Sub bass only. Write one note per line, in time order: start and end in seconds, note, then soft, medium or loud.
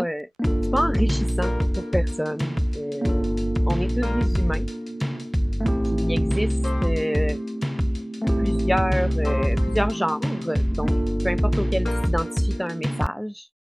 0.45 0.91 G1 loud
0.96 1.57 A#1 medium
1.61 1.74 F1 medium
3.05 3.52 G1 loud
3.56 4.17 A#1 medium
4.21 4.34 F1 medium
4.36 4.66 G1 loud
5.34 5.64 G1 medium
5.66 6.13 A1 loud
6.17 6.78 C2 loud
6.82 6.95 G1 medium
8.27 8.74 A1 loud
8.78 9.39 C2 loud
9.43 9.56 G1 medium
9.58 9.87 A1 loud
10.56 10.85 F1 medium
10.88 11.35 G1 loud
11.39 12.00 A#1 medium
12.04 12.17 F1 medium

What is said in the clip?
heu, c'est pas enrichissant pour personne. Heu, on est tous des humains. Puis il existe, plusieurs, plusieurs genres, donc peu importe auquel tu t'identifies, tu as un message.